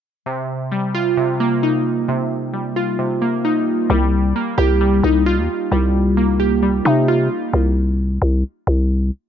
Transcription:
0.26 synth keys C3
0.72 synth keys G3
0.95 synth keys F4
1.17 synth keys C3
1.40 synth keys A#3
1.63 synth keys D#4
2.08 synth keys C3
2.53 synth keys G3
2.76 synth keys F4
2.99 synth keys C3
3.22 synth keys A#3
3.45 synth keys D#4
3.90 808-style bass C2, synth keys G3
4.36 synth keys A#3
4.58 808-style bass C2, synth keys G4
4.81 synth keys G3
5.03 808-style bass C2, synth keys D#4
5.26 synth keys F4
5.38 808-style bass D#2
5.72 808-style bass C2, synth keys G3
6.17 synth keys A#3
6.40 synth keys G4
6.63 synth keys G3
6.85 808-style bass C3, synth keys D#4
7.08 synth keys F4
7.54 808-style bass C2
8.22 808-style bass C2
8.67 808-style bass C2

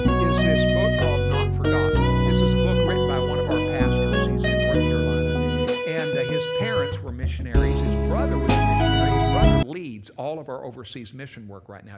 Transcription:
0.05 fretless electric bass B1, grand piano B2, lead electric guitar C#5
0.37 grand piano F#3, lead electric guitar D#5
1.00 fretless electric bass F#1, grand piano F#4, lead electric guitar B4
1.33 lead electric guitar G#4
1.64 grand piano D#4, lead electric guitar A#4
1.93 fretless electric bass B1, grand piano F#2, lead electric guitar B4
2.26 grand piano F#3
2.87 fretless electric bass F#1, grand piano F#4
3.49 grand piano D#4, lead electric guitar B4
3.80 fretless electric bass B1, grand piano B2
4.11 grand piano G#3, lead electric guitar C#5
4.44 lead electric guitar D#5
4.73 fretless electric bass D#2, grand piano D#4, lead electric guitar B4
5.35 grand piano B3
5.67 lead electric guitar B4, snare
5.98 snare
6.13 high tom
6.29 high tom
6.61 mid tom
6.76 mid tom
6.92 mid tom
7.07 floor tom
7.23 floor tom
7.39 floor tom
7.54 fretless electric bass C#2, string section C#3 G#3 E4, grand piano C#3, kick, crash
7.85 grand piano G#3, closed hi-hat
8.18 grand piano E4, closed hi-hat
8.48 fretless electric bass G#1, grand piano G#4, lead electric guitar G#5, snare, closed hi-hat
8.79 grand piano E4, lead electric guitar F#5, closed hi-hat
9.11 grand piano G#4, closed hi-hat
9.42 fretless electric bass C#2, grand piano G#2, string section A#3, lead electric guitar E5, kick, closed hi-hat

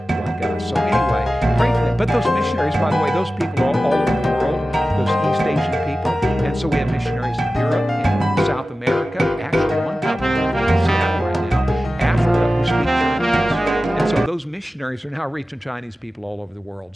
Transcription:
0.09 upright bass F2, cowbell, high conga, low timbale, low agogo, claves
0.26 high conga, low agogo
0.42 grand piano G3 G#3 D#4, cowbell, high conga, low agogo, claves
0.59 high conga
0.75 grand piano G#4 D#5 F5 G#5, cowbell, high conga, low timbale, low agogo
0.92 upright bass C2, grand piano C5 F5 G#5 C6, cowbell, high conga, low conga, low agogo, claves
1.09 cowbell, high conga, low conga
1.26 grand piano G#4 D#5 F5 G#5, high conga
1.41 upright bass A#1, cowbell, high conga, low timbale, low agogo, claves
1.58 grand piano A#4 D5 F5 A#5, cowbell, high conga
1.75 cowbell, high conga, low agogo
1.92 high conga
2.08 grand piano G#4 D5 F5 G#5, cowbell, high conga, low timbale, low agogo, claves
2.24 upright bass F2, grand piano D3 G#3 C4 C5 C6, high conga
2.41 cowbell, high conga, low agogo
2.58 grand piano G#4 D5 F5 G#5, high conga
2.74 upright bass G2, cowbell, high conga, low timbale, low agogo, claves
2.90 grand piano B4 G5 G#5 B5, high conga, low agogo
3.07 cowbell, high conga, low agogo, claves
3.24 high conga
3.40 cowbell, high conga, low timbale, low agogo
3.57 upright bass D2, grand piano F3 G#3 B3, cowbell, high bongo, high conga, low conga, low agogo, claves
3.74 grand piano B4 G5 G#5 B5, cowbell, high conga, low conga
3.91 grand piano G4 B4 D5 G5, high conga
4.07 upright bass C2, cowbell, low bongo, high conga, low timbale, low agogo, claves
4.24 grand piano G4 C5 D#5 G5, cowbell, low bongo, high conga
4.40 grand piano D3 D#3 A#3, cowbell, high conga, low agogo
4.57 high conga
4.73 grand piano A#4 D#5 G5 A#5, cowbell, high conga, low timbale, low agogo, claves
4.90 upright bass G2, high conga
5.06 grand piano C5 D#5 G5 C6, cowbell, high conga, low agogo
5.23 grand piano G4 C5 D#5 G5, high conga
5.39 upright bass F2, cowbell, high conga, low timbale, low agogo, claves
5.56 grand piano G#4 D#5 F5 G#5, high conga, low agogo
5.72 cowbell, high conga, low agogo, claves
5.89 high conga
6.05 grand piano A#4 A#5, cowbell, high conga, low timbale, low agogo
6.22 upright bass C2, grand piano G3 G#3 D#4, cowbell, high conga, low conga, low agogo, claves
6.39 cowbell, high conga, low conga
6.55 high conga
6.72 upright bass A#1, cowbell, high conga, low timbale, low agogo, claves
6.88 cowbell, high conga
7.05 cowbell, high conga, low agogo
7.22 grand piano G#5, high conga
7.38 grand piano G5, cowbell, high conga, low timbale, low agogo, claves
7.55 upright bass A#2, grand piano C4 D4 G#4 D#5, high conga
7.71 grand piano D5, cowbell, high conga, low agogo
7.88 grand piano F5, high conga
8.04 upright bass G2, grand piano G#5, cowbell, high conga, low timbale, low agogo, claves
8.20 grand piano B5, high conga, low agogo
8.37 upright bass G1, grand piano F4 G4 B4, cowbell, high conga, high timbale, claves
8.87 upright bass G1, grand piano F4 G4 B4, cowbell, high conga, high timbale, claves
9.20 upright bass G1, grand piano F4 G4 B4, cowbell, high conga, high timbale, claves
9.53 upright bass G1, trombone section D#3 D#4, grand piano F4 G4 B4, cowbell, high conga, high timbale, claves
9.69 grand piano D#3 D#4 D#5, cowbell, high conga, low agogo
9.86 high conga
10.02 trombone section A#2 A#3, grand piano G3 G4 G5, cowbell, high conga, low timbale, low agogo, claves
10.19 upright bass C2, trombone section C3 C4, high conga
10.35 grand piano D#3 D#4 D#5, cowbell, high conga, low agogo
10.52 trombone section A#2 A#3, grand piano G3 G4 G5, high conga
10.68 upright bass F2, cowbell, high conga, low timbale, low agogo, claves
10.85 trombone section G2 G3, grand piano D#4 D#5 D#6, high conga, low agogo
11.01 cowbell, high conga, low agogo, claves
11.18 trombone section F3 F4, grand piano G#3 G#4 G#5, high conga
11.35 cowbell, high conga, low timbale, low agogo
11.50 upright bass C2, grand piano D#4 D#5 D#6, cowbell, high conga, low conga, low agogo, claves
11.68 grand piano G#3 G#4 G#5, cowbell, high conga, low conga
11.84 grand piano D#3 D#4 D#5, high conga
12.00 upright bass A#1, cowbell, high conga, low timbale, low agogo, claves
12.17 grand piano F3 F4 F5, trombone section F3 F4, cowbell, high conga
12.34 grand piano D3 D4 D5, cowbell, high conga, low agogo
12.51 high conga
12.67 trombone section A#2 A#3, grand piano F3 F4 F5, cowbell, high conga, low timbale, low agogo, claves
12.83 upright bass D2, trombone section C3 C4, high conga
13.01 grand piano D3 D4 D5, cowbell, high conga, low agogo
13.17 trombone section A#2 A#3, grand piano F3 F4 F5, high conga
13.33 upright bass G1, cowbell, high conga, low timbale, low agogo, claves
13.50 trombone section A#2 G#3, grand piano D4 D5 D6, high conga, low agogo
13.66 cowbell, high conga, high timbale, low agogo, claves
13.83 trombone section G#2 G#3, grand piano F3 F4 F5, high conga, high timbale
14.00 cowbell, high conga, low timbale, low agogo
14.16 upright bass B1, grand piano D4 D5 D6, cowbell, high conga, low conga, high timbale, low agogo, claves

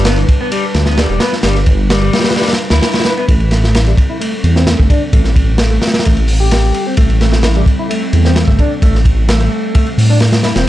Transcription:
Already playing: detuned saw bass G1, ambient pad G3 D4 B4
0.05 clean electric guitar B3, snare, ride
0.17 clean electric guitar E3, ride
0.29 kick, ride
0.41 clean electric guitar B3
0.52 clean electric guitar G3, ride
0.74 detuned saw bass D2, snare, ride
0.86 clean electric guitar B3, snare
0.97 clean electric guitar G3, snare, ride
1.09 detuned saw bass E1, clean electric guitar G3, ride
1.20 clean electric guitar B3, soft synth lead B4, snare, ride
1.33 snare
1.43 detuned saw bass G1, clean electric guitar G3, snare, ride
1.55 snare
1.66 kick, ride
1.90 clean electric guitar G3, snare, ride
2.01 clean electric guitar G3, ride
2.13 snare, ride
2.19 snare, ride
2.24 soft synth lead B4, snare, ride
2.31 snare, ride
2.36 clean electric guitar G3, soft synth lead B4, snare, ride
2.42 snare, ride
2.48 snare, ride
2.53 snare, ride
2.58 ride
2.70 detuned saw bass D2, clean electric guitar E4, snare, ride
2.82 snare, ride
2.93 snare, ride
3.00 snare, ride
3.05 soft synth lead B4, snare, ride
3.17 clean electric guitar B3, soft synth lead B4, ride
3.28 detuned saw bass A1, ambient pad G3 C4 A4, clean electric guitar A3, kick, ride
3.40 ride
3.51 clean electric guitar A3, snare, ride
3.64 snare
3.75 clean electric guitar E4, snare, ride
3.86 clean electric guitar G3, ride
3.97 kick, ride
4.10 clean electric guitar E4
4.21 clean electric guitar A3, ride
4.44 detuned saw bass E2, ride
4.55 clean electric guitar C4, snare
4.67 clean electric guitar A3, snare, ride
4.79 detuned saw bass G1, clean electric guitar A3, kick
4.90 clean electric guitar D4, kick, ride
5.13 detuned saw bass A1, clean electric guitar A3, kick, ride
5.25 snare
5.36 kick, ride
5.58 clean electric guitar A3, snare, ride
5.70 clean electric guitar A3, ride
5.82 snare, ride
5.87 snare, ride
5.94 snare, ride
5.99 snare, ride
6.05 detuned saw bass A1, clean electric guitar A3, kick, ride
6.17 ride
6.28 open hi-hat
6.40 clean electric guitar G4
6.51 snare, ride
6.74 ride
6.87 clean electric guitar C4
6.97 detuned saw bass A1, clean electric guitar A3, kick, ride
7.10 ride
7.21 clean electric guitar A3, snare, ride
7.33 snare
7.43 clean electric guitar E4, snare, ride
7.55 clean electric guitar G3, ride
7.66 kick, ride
7.79 clean electric guitar E4
7.90 clean electric guitar A3, ride
8.13 detuned saw bass E2, ride
8.25 clean electric guitar C4, snare
8.36 clean electric guitar A3, snare, ride
8.48 detuned saw bass G1, clean electric guitar A3, kick
8.59 clean electric guitar D4, kick, ride
8.82 detuned saw bass A1, clean electric guitar A3, kick, ride
8.95 snare
9.05 kick, ride
9.28 clean electric guitar A3, snare, ride
9.40 clean electric guitar A3, ride
9.75 clean electric guitar A3, kick, ride
9.87 ride
9.98 detuned saw bass A2, open hi-hat
10.10 clean electric guitar D4
10.20 snare, ride
10.32 snare, ride
10.43 clean electric guitar E4, snare, ride
10.56 detuned saw bass E1, clean electric guitar C4, snare, ride

